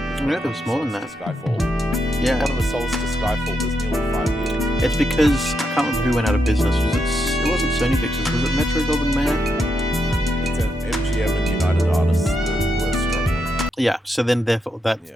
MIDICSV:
0, 0, Header, 1, 7, 480
1, 0, Start_track
1, 0, Key_signature, 1, "minor"
1, 0, Tempo, 666667
1, 1149, Time_signature, 4, 2, 24, 8
1, 9857, End_track
2, 0, Start_track
2, 0, Title_t, "Muted trumpet"
2, 0, Program_c, 0, 59
2, 0, Note_on_c, 0, 67, 91
2, 191, Note_off_c, 0, 67, 0
2, 194, Note_on_c, 0, 66, 90
2, 883, Note_off_c, 0, 66, 0
2, 1151, Note_on_c, 0, 67, 89
2, 1393, Note_on_c, 0, 71, 107
2, 1403, Note_off_c, 0, 67, 0
2, 1866, Note_off_c, 0, 71, 0
2, 1870, Note_on_c, 0, 71, 103
2, 2801, Note_off_c, 0, 71, 0
2, 2830, Note_on_c, 0, 69, 91
2, 3070, Note_on_c, 0, 71, 105
2, 3081, Note_off_c, 0, 69, 0
2, 3306, Note_off_c, 0, 71, 0
2, 3310, Note_on_c, 0, 71, 113
2, 3794, Note_on_c, 0, 67, 109
2, 3805, Note_off_c, 0, 71, 0
2, 4565, Note_off_c, 0, 67, 0
2, 4755, Note_on_c, 0, 71, 103
2, 4994, Note_on_c, 0, 73, 116
2, 5005, Note_off_c, 0, 71, 0
2, 5227, Note_off_c, 0, 73, 0
2, 5232, Note_on_c, 0, 73, 127
2, 5714, Note_on_c, 0, 71, 122
2, 5725, Note_off_c, 0, 73, 0
2, 6675, Note_on_c, 0, 69, 96
2, 6685, Note_off_c, 0, 71, 0
2, 6915, Note_on_c, 0, 71, 109
2, 6926, Note_off_c, 0, 69, 0
2, 7685, Note_off_c, 0, 71, 0
2, 7875, Note_on_c, 0, 71, 104
2, 8563, Note_off_c, 0, 71, 0
2, 8830, Note_on_c, 0, 78, 113
2, 9311, Note_on_c, 0, 74, 108
2, 9321, Note_off_c, 0, 78, 0
2, 9551, Note_on_c, 0, 76, 120
2, 9562, Note_off_c, 0, 74, 0
2, 9857, Note_off_c, 0, 76, 0
2, 9857, End_track
3, 0, Start_track
3, 0, Title_t, "Felt piano"
3, 0, Program_c, 1, 0
3, 0, Control_c, 1, 64, 127
3, 0, Note_on_c, 1, 52, 81
3, 0, Note_on_c, 1, 57, 77
3, 0, Note_on_c, 1, 62, 79
3, 0, Note_on_c, 1, 67, 94
3, 181, Note_off_c, 1, 52, 0
3, 186, Note_off_c, 1, 57, 0
3, 190, Note_off_c, 1, 62, 0
3, 195, Note_off_c, 1, 67, 0
3, 1133, Note_on_c, 1, 52, 86
3, 1143, Note_on_c, 1, 57, 76
3, 1153, Note_on_c, 1, 62, 75
3, 1159, Control_c, 1, 64, 0
3, 1161, Note_on_c, 1, 67, 91
3, 1301, Control_c, 1, 64, 127
3, 2797, Note_off_c, 1, 52, 0
3, 2802, Note_off_c, 1, 57, 0
3, 2807, Note_off_c, 1, 62, 0
3, 2811, Note_off_c, 1, 67, 0
3, 2819, Note_on_c, 1, 52, 96
3, 2823, Note_on_c, 1, 57, 92
3, 2828, Note_on_c, 1, 62, 86
3, 2833, Note_on_c, 1, 67, 103
3, 2917, Note_off_c, 1, 52, 0
3, 2919, Note_off_c, 1, 57, 0
3, 2922, Note_off_c, 1, 62, 0
3, 2924, Note_off_c, 1, 67, 0
3, 3049, Note_on_c, 1, 52, 96
3, 3060, Note_on_c, 1, 57, 90
3, 3067, Note_on_c, 1, 62, 86
3, 3077, Note_on_c, 1, 67, 105
3, 4715, Note_off_c, 1, 52, 0
3, 4720, Note_off_c, 1, 57, 0
3, 4724, Note_off_c, 1, 62, 0
3, 4729, Note_off_c, 1, 67, 0
3, 4742, Note_on_c, 1, 52, 90
3, 4748, Note_on_c, 1, 57, 85
3, 4752, Note_on_c, 1, 62, 84
3, 4757, Note_on_c, 1, 67, 97
3, 4962, Note_off_c, 1, 52, 0
3, 4964, Note_off_c, 1, 57, 0
3, 4966, Note_off_c, 1, 62, 0
3, 4969, Note_off_c, 1, 67, 0
3, 4974, Note_on_c, 1, 52, 87
3, 4984, Note_on_c, 1, 57, 73
3, 4994, Note_on_c, 1, 62, 80
3, 5003, Note_on_c, 1, 67, 98
3, 6638, Note_off_c, 1, 52, 0
3, 6643, Note_off_c, 1, 57, 0
3, 6647, Note_off_c, 1, 62, 0
3, 6652, Note_off_c, 1, 67, 0
3, 6661, Note_on_c, 1, 52, 101
3, 6665, Note_on_c, 1, 57, 85
3, 6669, Note_on_c, 1, 62, 85
3, 6674, Note_on_c, 1, 67, 102
3, 6758, Note_off_c, 1, 52, 0
3, 6760, Note_off_c, 1, 57, 0
3, 6762, Note_off_c, 1, 62, 0
3, 6765, Note_off_c, 1, 67, 0
3, 6896, Note_on_c, 1, 52, 91
3, 6905, Note_on_c, 1, 57, 85
3, 6915, Note_on_c, 1, 62, 86
3, 6925, Note_on_c, 1, 67, 105
3, 8082, Note_off_c, 1, 52, 0
3, 8087, Note_off_c, 1, 57, 0
3, 8092, Note_off_c, 1, 62, 0
3, 8097, Note_off_c, 1, 67, 0
3, 8099, Note_on_c, 1, 52, 78
3, 8105, Note_on_c, 1, 57, 73
3, 8109, Note_on_c, 1, 62, 69
3, 8114, Note_on_c, 1, 67, 85
3, 8451, Note_off_c, 1, 52, 0
3, 8454, Note_off_c, 1, 57, 0
3, 8456, Note_off_c, 1, 62, 0
3, 8459, Note_off_c, 1, 67, 0
3, 8483, Note_on_c, 1, 52, 89
3, 8487, Note_on_c, 1, 57, 81
3, 8493, Note_on_c, 1, 62, 80
3, 8497, Note_on_c, 1, 69, 95
3, 8802, Note_off_c, 1, 52, 0
3, 8804, Note_off_c, 1, 57, 0
3, 8807, Note_off_c, 1, 62, 0
3, 8809, Note_off_c, 1, 69, 0
3, 8813, Note_on_c, 1, 52, 82
3, 8824, Note_on_c, 1, 57, 74
3, 8833, Note_on_c, 1, 62, 76
3, 8842, Note_on_c, 1, 67, 94
3, 9857, Note_off_c, 1, 52, 0
3, 9857, Note_off_c, 1, 57, 0
3, 9857, Note_off_c, 1, 62, 0
3, 9857, Note_off_c, 1, 67, 0
3, 9857, End_track
4, 0, Start_track
4, 0, Title_t, "Handpan"
4, 0, Program_c, 2, 114
4, 0, Note_on_c, 2, 62, 61
4, 179, Note_off_c, 2, 62, 0
4, 1150, Note_on_c, 2, 52, 85
4, 1283, Note_off_c, 2, 52, 0
4, 1387, Note_on_c, 2, 59, 98
4, 1522, Note_off_c, 2, 59, 0
4, 1626, Note_on_c, 2, 62, 75
4, 1858, Note_off_c, 2, 62, 0
4, 1869, Note_on_c, 2, 64, 72
4, 2003, Note_off_c, 2, 64, 0
4, 2106, Note_on_c, 2, 59, 97
4, 2338, Note_off_c, 2, 59, 0
4, 2350, Note_on_c, 2, 52, 73
4, 2483, Note_off_c, 2, 52, 0
4, 2587, Note_on_c, 2, 59, 90
4, 2722, Note_off_c, 2, 59, 0
4, 2828, Note_on_c, 2, 62, 77
4, 3059, Note_off_c, 2, 62, 0
4, 3068, Note_on_c, 2, 64, 87
4, 3202, Note_off_c, 2, 64, 0
4, 3308, Note_on_c, 2, 59, 100
4, 3539, Note_off_c, 2, 59, 0
4, 3550, Note_on_c, 2, 52, 80
4, 3683, Note_off_c, 2, 52, 0
4, 3790, Note_on_c, 2, 59, 92
4, 3923, Note_off_c, 2, 59, 0
4, 4030, Note_on_c, 2, 62, 84
4, 4260, Note_off_c, 2, 62, 0
4, 4270, Note_on_c, 2, 64, 74
4, 4403, Note_off_c, 2, 64, 0
4, 4508, Note_on_c, 2, 59, 92
4, 4738, Note_off_c, 2, 59, 0
4, 4750, Note_on_c, 2, 52, 74
4, 4883, Note_off_c, 2, 52, 0
4, 4991, Note_on_c, 2, 59, 97
4, 5124, Note_off_c, 2, 59, 0
4, 5227, Note_on_c, 2, 62, 81
4, 5458, Note_off_c, 2, 62, 0
4, 5469, Note_on_c, 2, 64, 81
4, 5603, Note_off_c, 2, 64, 0
4, 5710, Note_on_c, 2, 59, 85
4, 5939, Note_off_c, 2, 59, 0
4, 5948, Note_on_c, 2, 52, 83
4, 6082, Note_off_c, 2, 52, 0
4, 6188, Note_on_c, 2, 59, 106
4, 6322, Note_off_c, 2, 59, 0
4, 6431, Note_on_c, 2, 62, 76
4, 6660, Note_off_c, 2, 62, 0
4, 6669, Note_on_c, 2, 64, 74
4, 6803, Note_off_c, 2, 64, 0
4, 6909, Note_on_c, 2, 59, 102
4, 7139, Note_off_c, 2, 59, 0
4, 7145, Note_on_c, 2, 52, 80
4, 7281, Note_off_c, 2, 52, 0
4, 7387, Note_on_c, 2, 59, 96
4, 7522, Note_off_c, 2, 59, 0
4, 7628, Note_on_c, 2, 62, 69
4, 7858, Note_off_c, 2, 62, 0
4, 7868, Note_on_c, 2, 64, 80
4, 8002, Note_off_c, 2, 64, 0
4, 8111, Note_on_c, 2, 64, 71
4, 8244, Note_off_c, 2, 64, 0
4, 8250, Note_on_c, 2, 54, 77
4, 8339, Note_off_c, 2, 54, 0
4, 8349, Note_on_c, 2, 50, 71
4, 8483, Note_off_c, 2, 50, 0
4, 8589, Note_on_c, 2, 52, 79
4, 8716, Note_off_c, 2, 52, 0
4, 8729, Note_on_c, 2, 55, 98
4, 8786, Note_off_c, 2, 55, 0
4, 8829, Note_on_c, 2, 62, 88
4, 9059, Note_off_c, 2, 62, 0
4, 9070, Note_on_c, 2, 64, 75
4, 9203, Note_off_c, 2, 64, 0
4, 9310, Note_on_c, 2, 59, 99
4, 9540, Note_off_c, 2, 59, 0
4, 9551, Note_on_c, 2, 52, 69
4, 9684, Note_off_c, 2, 52, 0
4, 9790, Note_on_c, 2, 59, 99
4, 9857, Note_off_c, 2, 59, 0
4, 9857, End_track
5, 0, Start_track
5, 0, Title_t, "Sub bass"
5, 0, Program_c, 3, 38
5, 0, Note_on_c, 3, 28, 83
5, 189, Note_off_c, 3, 28, 0
5, 1149, Note_on_c, 3, 28, 105
5, 3022, Note_off_c, 3, 28, 0
5, 3067, Note_on_c, 3, 28, 105
5, 3981, Note_off_c, 3, 28, 0
5, 4269, Note_on_c, 3, 26, 75
5, 4450, Note_off_c, 3, 26, 0
5, 4508, Note_on_c, 3, 35, 97
5, 4941, Note_off_c, 3, 35, 0
5, 4990, Note_on_c, 3, 28, 98
5, 6862, Note_off_c, 3, 28, 0
5, 6910, Note_on_c, 3, 28, 97
5, 7870, Note_on_c, 3, 31, 87
5, 7881, Note_off_c, 3, 28, 0
5, 8302, Note_off_c, 3, 31, 0
5, 8346, Note_on_c, 3, 40, 103
5, 8780, Note_off_c, 3, 40, 0
5, 8827, Note_on_c, 3, 28, 101
5, 9857, Note_off_c, 3, 28, 0
5, 9857, End_track
6, 0, Start_track
6, 0, Title_t, "Tabla"
6, 9068, Note_on_c, 9, 64, 84
6, 9140, Note_off_c, 9, 64, 0
6, 9207, Note_on_c, 9, 63, 50
6, 9279, Note_off_c, 9, 63, 0
6, 9546, Note_on_c, 9, 64, 86
6, 9618, Note_off_c, 9, 64, 0
6, 9688, Note_on_c, 9, 60, 81
6, 9760, Note_off_c, 9, 60, 0
6, 9857, End_track
7, 0, Start_track
7, 0, Title_t, "Drums"
7, 911, Note_on_c, 9, 48, 56
7, 983, Note_off_c, 9, 48, 0
7, 1054, Note_on_c, 9, 47, 66
7, 1126, Note_off_c, 9, 47, 0
7, 1150, Note_on_c, 9, 36, 112
7, 1153, Note_on_c, 9, 42, 66
7, 1158, Note_on_c, 9, 69, 33
7, 1222, Note_off_c, 9, 36, 0
7, 1225, Note_off_c, 9, 42, 0
7, 1230, Note_off_c, 9, 69, 0
7, 1292, Note_on_c, 9, 42, 45
7, 1364, Note_off_c, 9, 42, 0
7, 1397, Note_on_c, 9, 69, 78
7, 1469, Note_off_c, 9, 69, 0
7, 1532, Note_on_c, 9, 42, 34
7, 1537, Note_on_c, 9, 69, 47
7, 1604, Note_off_c, 9, 42, 0
7, 1609, Note_off_c, 9, 69, 0
7, 1630, Note_on_c, 9, 42, 68
7, 1635, Note_on_c, 9, 69, 32
7, 1702, Note_off_c, 9, 42, 0
7, 1707, Note_off_c, 9, 69, 0
7, 1772, Note_on_c, 9, 42, 48
7, 1772, Note_on_c, 9, 75, 82
7, 1844, Note_off_c, 9, 42, 0
7, 1844, Note_off_c, 9, 75, 0
7, 1870, Note_on_c, 9, 36, 112
7, 1877, Note_on_c, 9, 69, 72
7, 1942, Note_off_c, 9, 36, 0
7, 1949, Note_off_c, 9, 69, 0
7, 2018, Note_on_c, 9, 69, 42
7, 2090, Note_off_c, 9, 69, 0
7, 2112, Note_on_c, 9, 39, 77
7, 2112, Note_on_c, 9, 42, 70
7, 2118, Note_on_c, 9, 69, 33
7, 2184, Note_off_c, 9, 39, 0
7, 2184, Note_off_c, 9, 42, 0
7, 2190, Note_off_c, 9, 69, 0
7, 2252, Note_on_c, 9, 42, 45
7, 2324, Note_off_c, 9, 42, 0
7, 2350, Note_on_c, 9, 36, 56
7, 2357, Note_on_c, 9, 69, 73
7, 2422, Note_off_c, 9, 36, 0
7, 2429, Note_off_c, 9, 69, 0
7, 2493, Note_on_c, 9, 42, 31
7, 2493, Note_on_c, 9, 75, 75
7, 2498, Note_on_c, 9, 69, 44
7, 2565, Note_off_c, 9, 42, 0
7, 2565, Note_off_c, 9, 75, 0
7, 2570, Note_off_c, 9, 69, 0
7, 2593, Note_on_c, 9, 42, 71
7, 2599, Note_on_c, 9, 69, 34
7, 2665, Note_off_c, 9, 42, 0
7, 2671, Note_off_c, 9, 69, 0
7, 2734, Note_on_c, 9, 42, 45
7, 2806, Note_off_c, 9, 42, 0
7, 2837, Note_on_c, 9, 69, 76
7, 2909, Note_off_c, 9, 69, 0
7, 2978, Note_on_c, 9, 69, 42
7, 3050, Note_off_c, 9, 69, 0
7, 3069, Note_on_c, 9, 36, 115
7, 3069, Note_on_c, 9, 42, 61
7, 3075, Note_on_c, 9, 69, 35
7, 3141, Note_off_c, 9, 36, 0
7, 3141, Note_off_c, 9, 42, 0
7, 3147, Note_off_c, 9, 69, 0
7, 3212, Note_on_c, 9, 42, 41
7, 3212, Note_on_c, 9, 75, 68
7, 3284, Note_off_c, 9, 42, 0
7, 3284, Note_off_c, 9, 75, 0
7, 3317, Note_on_c, 9, 69, 77
7, 3389, Note_off_c, 9, 69, 0
7, 3450, Note_on_c, 9, 36, 105
7, 3454, Note_on_c, 9, 42, 31
7, 3460, Note_on_c, 9, 69, 47
7, 3522, Note_off_c, 9, 36, 0
7, 3526, Note_off_c, 9, 42, 0
7, 3532, Note_off_c, 9, 69, 0
7, 3554, Note_on_c, 9, 42, 66
7, 3559, Note_on_c, 9, 69, 34
7, 3626, Note_off_c, 9, 42, 0
7, 3631, Note_off_c, 9, 69, 0
7, 3692, Note_on_c, 9, 42, 47
7, 3764, Note_off_c, 9, 42, 0
7, 3788, Note_on_c, 9, 36, 114
7, 3797, Note_on_c, 9, 69, 75
7, 3860, Note_off_c, 9, 36, 0
7, 3869, Note_off_c, 9, 69, 0
7, 3931, Note_on_c, 9, 75, 76
7, 3936, Note_on_c, 9, 69, 47
7, 4003, Note_off_c, 9, 75, 0
7, 4008, Note_off_c, 9, 69, 0
7, 4029, Note_on_c, 9, 39, 81
7, 4029, Note_on_c, 9, 42, 65
7, 4035, Note_on_c, 9, 69, 33
7, 4101, Note_off_c, 9, 39, 0
7, 4101, Note_off_c, 9, 42, 0
7, 4107, Note_off_c, 9, 69, 0
7, 4170, Note_on_c, 9, 42, 44
7, 4242, Note_off_c, 9, 42, 0
7, 4274, Note_on_c, 9, 69, 76
7, 4346, Note_off_c, 9, 69, 0
7, 4410, Note_on_c, 9, 42, 30
7, 4415, Note_on_c, 9, 69, 44
7, 4482, Note_off_c, 9, 42, 0
7, 4487, Note_off_c, 9, 69, 0
7, 4511, Note_on_c, 9, 42, 69
7, 4516, Note_on_c, 9, 69, 34
7, 4583, Note_off_c, 9, 42, 0
7, 4588, Note_off_c, 9, 69, 0
7, 4652, Note_on_c, 9, 42, 40
7, 4652, Note_on_c, 9, 75, 70
7, 4724, Note_off_c, 9, 42, 0
7, 4724, Note_off_c, 9, 75, 0
7, 4757, Note_on_c, 9, 69, 77
7, 4829, Note_off_c, 9, 69, 0
7, 4897, Note_on_c, 9, 69, 48
7, 4969, Note_off_c, 9, 69, 0
7, 4989, Note_on_c, 9, 36, 124
7, 4991, Note_on_c, 9, 42, 60
7, 4996, Note_on_c, 9, 69, 31
7, 5061, Note_off_c, 9, 36, 0
7, 5063, Note_off_c, 9, 42, 0
7, 5068, Note_off_c, 9, 69, 0
7, 5129, Note_on_c, 9, 42, 41
7, 5201, Note_off_c, 9, 42, 0
7, 5232, Note_on_c, 9, 69, 78
7, 5304, Note_off_c, 9, 69, 0
7, 5368, Note_on_c, 9, 42, 31
7, 5368, Note_on_c, 9, 75, 71
7, 5373, Note_on_c, 9, 69, 44
7, 5440, Note_off_c, 9, 42, 0
7, 5440, Note_off_c, 9, 75, 0
7, 5445, Note_off_c, 9, 69, 0
7, 5469, Note_on_c, 9, 42, 66
7, 5474, Note_on_c, 9, 69, 34
7, 5541, Note_off_c, 9, 42, 0
7, 5546, Note_off_c, 9, 69, 0
7, 5611, Note_on_c, 9, 42, 45
7, 5683, Note_off_c, 9, 42, 0
7, 5709, Note_on_c, 9, 36, 112
7, 5714, Note_on_c, 9, 69, 76
7, 5781, Note_off_c, 9, 36, 0
7, 5786, Note_off_c, 9, 69, 0
7, 5857, Note_on_c, 9, 69, 50
7, 5929, Note_off_c, 9, 69, 0
7, 5948, Note_on_c, 9, 39, 74
7, 5948, Note_on_c, 9, 42, 63
7, 5953, Note_on_c, 9, 69, 34
7, 6020, Note_off_c, 9, 39, 0
7, 6020, Note_off_c, 9, 42, 0
7, 6025, Note_off_c, 9, 69, 0
7, 6090, Note_on_c, 9, 42, 42
7, 6090, Note_on_c, 9, 75, 69
7, 6162, Note_off_c, 9, 42, 0
7, 6162, Note_off_c, 9, 75, 0
7, 6189, Note_on_c, 9, 36, 64
7, 6193, Note_on_c, 9, 69, 81
7, 6261, Note_off_c, 9, 36, 0
7, 6265, Note_off_c, 9, 69, 0
7, 6332, Note_on_c, 9, 42, 31
7, 6338, Note_on_c, 9, 69, 44
7, 6404, Note_off_c, 9, 42, 0
7, 6410, Note_off_c, 9, 69, 0
7, 6429, Note_on_c, 9, 42, 64
7, 6434, Note_on_c, 9, 69, 37
7, 6501, Note_off_c, 9, 42, 0
7, 6506, Note_off_c, 9, 69, 0
7, 6571, Note_on_c, 9, 42, 40
7, 6643, Note_off_c, 9, 42, 0
7, 6674, Note_on_c, 9, 69, 76
7, 6746, Note_off_c, 9, 69, 0
7, 6811, Note_on_c, 9, 75, 72
7, 6817, Note_on_c, 9, 69, 49
7, 6883, Note_off_c, 9, 75, 0
7, 6889, Note_off_c, 9, 69, 0
7, 6910, Note_on_c, 9, 36, 115
7, 6911, Note_on_c, 9, 42, 61
7, 6916, Note_on_c, 9, 69, 33
7, 6982, Note_off_c, 9, 36, 0
7, 6983, Note_off_c, 9, 42, 0
7, 6988, Note_off_c, 9, 69, 0
7, 7050, Note_on_c, 9, 42, 37
7, 7122, Note_off_c, 9, 42, 0
7, 7157, Note_on_c, 9, 69, 83
7, 7229, Note_off_c, 9, 69, 0
7, 7290, Note_on_c, 9, 36, 106
7, 7292, Note_on_c, 9, 42, 29
7, 7297, Note_on_c, 9, 69, 49
7, 7362, Note_off_c, 9, 36, 0
7, 7364, Note_off_c, 9, 42, 0
7, 7369, Note_off_c, 9, 69, 0
7, 7392, Note_on_c, 9, 42, 64
7, 7397, Note_on_c, 9, 69, 35
7, 7464, Note_off_c, 9, 42, 0
7, 7469, Note_off_c, 9, 69, 0
7, 7531, Note_on_c, 9, 42, 44
7, 7531, Note_on_c, 9, 75, 78
7, 7603, Note_off_c, 9, 42, 0
7, 7603, Note_off_c, 9, 75, 0
7, 7629, Note_on_c, 9, 36, 113
7, 7636, Note_on_c, 9, 69, 80
7, 7701, Note_off_c, 9, 36, 0
7, 7708, Note_off_c, 9, 69, 0
7, 7778, Note_on_c, 9, 69, 45
7, 7850, Note_off_c, 9, 69, 0
7, 7872, Note_on_c, 9, 39, 74
7, 7872, Note_on_c, 9, 42, 61
7, 7877, Note_on_c, 9, 69, 32
7, 7944, Note_off_c, 9, 39, 0
7, 7944, Note_off_c, 9, 42, 0
7, 7949, Note_off_c, 9, 69, 0
7, 8013, Note_on_c, 9, 42, 39
7, 8085, Note_off_c, 9, 42, 0
7, 8117, Note_on_c, 9, 69, 77
7, 8189, Note_off_c, 9, 69, 0
7, 8254, Note_on_c, 9, 42, 29
7, 8254, Note_on_c, 9, 75, 77
7, 8259, Note_on_c, 9, 69, 45
7, 8326, Note_off_c, 9, 42, 0
7, 8326, Note_off_c, 9, 75, 0
7, 8331, Note_off_c, 9, 69, 0
7, 8354, Note_on_c, 9, 42, 66
7, 8359, Note_on_c, 9, 69, 36
7, 8426, Note_off_c, 9, 42, 0
7, 8431, Note_off_c, 9, 69, 0
7, 8494, Note_on_c, 9, 42, 41
7, 8566, Note_off_c, 9, 42, 0
7, 8597, Note_on_c, 9, 69, 81
7, 8669, Note_off_c, 9, 69, 0
7, 8738, Note_on_c, 9, 69, 46
7, 8810, Note_off_c, 9, 69, 0
7, 8828, Note_on_c, 9, 36, 113
7, 8831, Note_on_c, 9, 42, 63
7, 8836, Note_on_c, 9, 69, 30
7, 8900, Note_off_c, 9, 36, 0
7, 8903, Note_off_c, 9, 42, 0
7, 8908, Note_off_c, 9, 69, 0
7, 8973, Note_on_c, 9, 42, 40
7, 9045, Note_off_c, 9, 42, 0
7, 9079, Note_on_c, 9, 69, 75
7, 9151, Note_off_c, 9, 69, 0
7, 9213, Note_on_c, 9, 42, 30
7, 9218, Note_on_c, 9, 69, 45
7, 9285, Note_off_c, 9, 42, 0
7, 9290, Note_off_c, 9, 69, 0
7, 9311, Note_on_c, 9, 42, 62
7, 9316, Note_on_c, 9, 69, 34
7, 9383, Note_off_c, 9, 42, 0
7, 9388, Note_off_c, 9, 69, 0
7, 9450, Note_on_c, 9, 42, 44
7, 9450, Note_on_c, 9, 75, 78
7, 9522, Note_off_c, 9, 42, 0
7, 9522, Note_off_c, 9, 75, 0
7, 9548, Note_on_c, 9, 36, 111
7, 9556, Note_on_c, 9, 69, 75
7, 9620, Note_off_c, 9, 36, 0
7, 9628, Note_off_c, 9, 69, 0
7, 9694, Note_on_c, 9, 69, 43
7, 9766, Note_off_c, 9, 69, 0
7, 9790, Note_on_c, 9, 39, 75
7, 9790, Note_on_c, 9, 42, 61
7, 9796, Note_on_c, 9, 69, 33
7, 9857, Note_off_c, 9, 39, 0
7, 9857, Note_off_c, 9, 42, 0
7, 9857, Note_off_c, 9, 69, 0
7, 9857, End_track
0, 0, End_of_file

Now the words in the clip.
Between No, there was more than that. Skyfall. yeah, Quantum of Solace to Skyfall. There's nearly five years. it's because I can't remember who went out of business. Was it? It wasn't Sony Pictures. Was it Metro Goldwyn Mayer? It's uh, MGM and United Artists that were struggling. Yeah, so then therefore that Yeah.